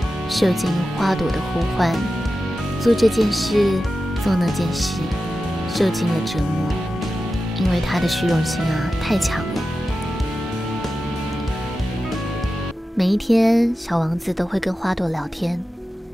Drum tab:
CC |--------|--------|--------|x-------|
HH |oooooooo|oooooooo|oooooooo|-ooooooo|
SD |--o---o-|--o---o-|--o---o-|--o---o-|
BD |o---oo-o|----oo-o|o---oo-o|o---oo-o|

CC |--------|
HH |oooooooo|
SD |--o---o-|
BD |o---oo-o|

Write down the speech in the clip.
受尽花朵的呼唤，做这件事，做那件事，受尽了折磨，因为他的虚荣心啊太强了。每一天，小王子都会跟花朵聊天。